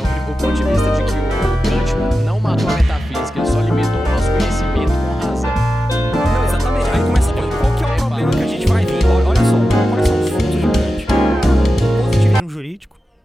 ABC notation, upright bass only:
X:1
M:4/4
L:1/8
Q:"Swing" 1/4=174
K:Eblyd
V:1 name="Upright bass" clef=bass
C,,4 G,,,4 | =E,,,3 G,,, A,,,3 ^C,, | D,,4 A,,,2- (3A,,, D,, C,, | F,,,3 E,, C,,2 C,,2 |
B,,,3 z F,,,4 | F,,,4 B,,,2 B,,2 | E,,2 _G,, z _D,,2 B,,2 | _A,,2 F,,2 E,,2 D,, z |
_D,,2 C,,2 B,,,2 _A,,,2 |]